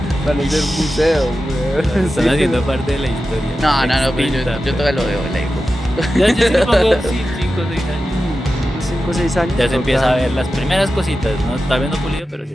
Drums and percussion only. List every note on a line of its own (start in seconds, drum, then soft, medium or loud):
0.10 kick loud
0.10 open hi-hat medium
0.28 kick medium
0.45 open hi-hat medium
0.79 snare loud
0.79 open hi-hat medium
1.15 kick medium
1.15 open hi-hat medium
1.50 open hi-hat medium
1.84 kick medium
1.84 open hi-hat medium
2.19 snare loud
2.19 open hi-hat medium
2.54 open hi-hat medium
2.89 kick loud
2.89 open hi-hat medium
3.06 kick medium
3.24 open hi-hat medium
3.59 snare loud
3.59 open hi-hat medium
3.93 kick medium
3.93 open hi-hat medium
4.28 open hi-hat medium
4.64 open hi-hat medium
4.98 snare loud
4.98 open hi-hat medium
5.33 open hi-hat medium
5.68 kick loud
5.68 open hi-hat medium
5.85 kick medium
6.03 open hi-hat medium
6.38 snare loud
6.38 open hi-hat medium
6.72 kick medium
6.72 open hi-hat medium
7.07 open hi-hat medium
7.25 snare soft
7.42 kick medium
7.42 open hi-hat medium
7.77 snare loud
7.77 open hi-hat medium
8.12 open hi-hat medium
8.46 kick loud
8.46 crash loud
8.63 kick medium
8.80 open hi-hat medium
9.15 snare loud
9.15 open hi-hat medium
9.50 kick medium
9.50 open hi-hat medium
9.85 open hi-hat medium
10.03 snare soft
10.19 open hi-hat medium
10.53 snare loud
10.53 open hi-hat medium
10.88 open hi-hat medium
11.23 kick loud
11.23 open hi-hat medium
11.40 kick medium
11.58 open hi-hat medium
11.93 snare loud
11.93 open hi-hat medium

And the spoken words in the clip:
Van a ser museos, güey. Están Sí. haciendo parte de la historia. No, no, no, pero yo, yo todavía lo veo lejos. Ya, yo sí le pongo 5 o 6 años. Hmm, Unos 5 o 6 años. Ya se empieza a ver las primeras cositas, no tal vez no pulido, pero sí